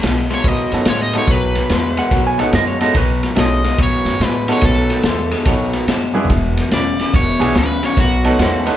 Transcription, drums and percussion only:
0.03 snare loud
0.03 ride medium
0.30 snare soft
0.30 ride medium
0.44 kick loud
0.44 snare soft
0.44 ride medium
0.72 snare soft
0.72 ride medium
0.85 snare loud
0.85 ride medium
1.13 snare soft
1.13 ride medium
1.27 kick loud
1.27 snare soft
1.27 ride medium
1.55 snare soft
1.55 ride medium
1.70 snare loud
1.70 ride medium
1.97 snare soft
1.97 ride medium
2.11 kick loud
2.11 snare soft
2.11 ride medium
2.39 snare soft
2.39 ride medium
2.53 snare loud
2.53 ride medium
2.81 snare soft
2.81 ride medium
2.95 kick loud
2.95 snare soft
2.95 ride medium
3.23 snare soft
3.23 ride medium
3.36 snare loud
3.36 ride medium
3.64 snare soft
3.64 ride medium
3.78 kick loud
3.78 snare soft
3.78 ride medium
4.06 snare soft
4.06 ride medium
4.21 snare loud
4.21 ride medium
4.48 snare soft
4.48 ride medium
4.61 kick loud
4.61 snare soft
4.61 ride medium
4.90 snare soft
4.90 ride medium
5.03 snare loud
5.03 ride medium
5.31 snare soft
5.31 ride medium
5.45 kick loud
5.45 snare soft
5.45 ride medium
5.73 snare soft
5.73 ride medium
5.88 snare loud
5.88 ride medium
6.15 high tom medium
6.25 floor tom medium
6.30 kick loud
6.30 snare soft
6.30 ride medium
6.57 snare soft
6.57 ride medium
6.71 snare loud
6.71 ride medium
7.00 snare soft
7.00 ride medium
7.14 kick loud
7.14 snare soft
7.14 ride medium
7.41 snare soft
7.41 ride medium
7.55 snare loud
7.55 ride medium
7.83 snare soft
7.83 ride medium
7.97 kick loud
7.97 snare soft
7.97 ride medium
8.25 snare soft
8.25 ride medium
8.39 snare loud
8.39 ride medium
8.67 snare soft
8.67 ride medium

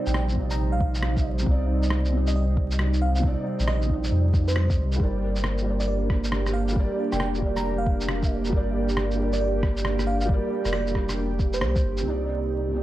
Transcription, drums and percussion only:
0.07 shaker medium
0.14 cross-stick loud
0.29 shaker soft
0.36 kick medium
0.51 shaker medium
0.80 kick loud
0.95 shaker medium
1.02 cross-stick loud
1.17 kick loud
1.17 shaker soft
1.39 shaker medium
1.46 kick loud
1.83 shaker medium
1.90 cross-stick loud
2.05 shaker soft
2.27 shaker medium
2.57 kick loud
2.71 shaker medium
2.79 cross-stick loud
2.94 shaker soft
3.16 shaker medium
3.23 kick loud
3.60 shaker medium
3.68 cross-stick loud
3.82 shaker soft
3.90 kick medium
4.04 shaker medium
4.34 kick loud
4.34 shaker soft
4.48 shaker medium
4.56 cross-stick loud
4.70 kick loud
4.70 shaker soft
4.92 shaker medium
5.00 kick loud
5.36 shaker medium
5.44 cross-stick loud
5.58 shaker soft
5.80 shaker medium
6.10 kick loud
6.10 cross-stick medium
6.24 shaker medium
6.32 cross-stick loud
6.46 cross-stick medium
6.46 shaker soft
6.68 shaker medium
6.76 kick loud
7.12 cross-stick soft
7.12 shaker soft
7.20 cross-stick loud
7.35 shaker soft
7.42 kick medium
7.57 cross-stick soft
7.57 shaker soft
7.86 kick loud
8.01 shaker medium
8.08 cross-stick loud
8.23 kick loud
8.23 shaker soft
8.45 shaker medium
8.53 kick loud
8.89 shaker medium
8.97 cross-stick loud
9.11 shaker soft
9.33 shaker medium
9.63 kick loud
9.63 cross-stick medium
9.77 shaker medium
9.85 cross-stick loud
9.99 cross-stick medium
9.99 shaker soft
10.21 shaker medium
10.29 kick loud
10.65 cross-stick soft
10.65 shaker medium
10.73 cross-stick loud
10.87 shaker soft
10.95 kick medium
10.95 cross-stick soft
11.09 cross-stick soft
11.09 shaker medium
11.39 kick loud
11.39 shaker soft
11.53 shaker medium
11.61 cross-stick loud
11.76 kick loud
11.76 shaker soft
11.97 shaker medium

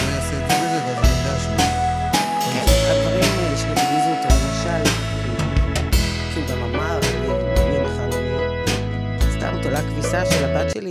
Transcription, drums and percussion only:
0.49 snare medium
0.49 ride medium
1.04 kick loud
1.04 ride medium
1.58 snare loud
1.58 ride medium
2.13 snare medium
2.13 ride medium
2.40 ride medium
2.67 kick loud
2.67 crash loud
3.21 snare medium
3.21 ride medium
3.76 snare medium
3.76 ride medium
4.30 kick loud
4.30 ride medium
4.84 snare medium
4.84 ride medium
5.39 high tom medium
5.57 kick medium
5.75 floor tom loud
5.93 kick loud
5.93 crash loud
6.47 closed hi-hat medium
7.02 snare medium
7.02 closed hi-hat medium
7.56 kick loud
7.56 closed hi-hat medium
8.11 closed hi-hat medium
8.66 snare medium
8.66 closed hi-hat medium
9.21 kick medium
9.21 closed hi-hat medium
9.76 closed hi-hat medium
10.30 snare loud
10.30 closed hi-hat medium

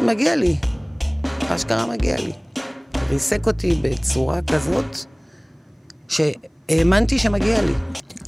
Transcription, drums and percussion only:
0.25 closed hi-hat medium
0.46 closed hi-hat soft
0.63 kick loud
0.63 closed hi-hat medium
1.01 closed hi-hat medium
1.24 snare medium
1.40 snare loud
1.40 closed hi-hat medium
1.79 closed hi-hat medium
2.00 kick loud
2.17 closed hi-hat medium
2.56 snare soft
2.56 closed hi-hat medium
2.94 snare loud
2.94 closed hi-hat medium
3.70 kick loud
3.70 closed hi-hat medium
3.92 closed hi-hat soft
4.10 closed hi-hat medium
4.48 snare loud
4.48 closed hi-hat medium
4.71 snare soft
6.78 kick loud
6.78 closed hi-hat medium
7.18 closed hi-hat medium
7.40 snare medium
7.55 snare loud
7.55 closed hi-hat medium
7.95 closed hi-hat medium

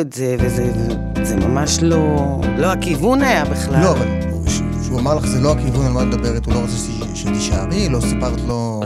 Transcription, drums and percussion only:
0.39 kick medium
0.39 closed hi-hat medium
0.64 closed hi-hat soft
0.90 cross-stick medium
0.90 closed hi-hat soft
1.15 kick soft
1.15 closed hi-hat soft
1.41 kick medium
1.41 closed hi-hat medium
1.66 cross-stick medium
1.66 closed hi-hat soft
1.92 closed hi-hat soft
2.17 kick soft
2.17 closed hi-hat soft
2.42 kick medium
2.42 cross-stick medium
2.42 closed hi-hat medium
2.68 closed hi-hat soft
2.93 cross-stick medium
2.93 closed hi-hat soft
3.19 kick soft
3.19 closed hi-hat soft
3.44 kick medium
3.44 closed hi-hat medium
3.70 closed hi-hat soft
3.96 cross-stick medium
3.96 closed hi-hat soft
4.21 kick soft
4.21 closed hi-hat soft
4.46 kick medium
4.46 closed hi-hat medium
4.72 closed hi-hat soft
4.98 cross-stick medium
4.98 closed hi-hat soft
5.23 kick soft
5.23 closed hi-hat soft
5.49 kick medium
5.49 closed hi-hat medium
5.74 cross-stick medium
5.74 closed hi-hat soft
5.99 closed hi-hat soft
6.25 kick soft
6.25 closed hi-hat soft
6.50 kick medium
6.50 cross-stick medium
6.50 closed hi-hat medium
6.76 closed hi-hat soft
7.01 cross-stick medium
7.01 closed hi-hat soft
7.26 kick soft
7.26 closed hi-hat soft
7.52 kick medium
7.52 closed hi-hat medium
7.77 closed hi-hat soft
8.02 cross-stick medium
8.02 closed hi-hat soft
8.28 kick soft
8.28 closed hi-hat soft

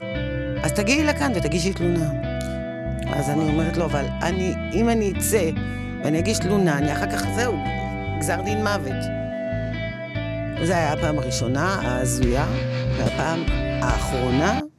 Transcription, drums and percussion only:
12.23 kick loud
12.23 crash medium
13.06 snare loud
13.06 ride medium
13.06 tambourine medium
13.48 kick medium
13.90 kick loud
13.90 ride medium

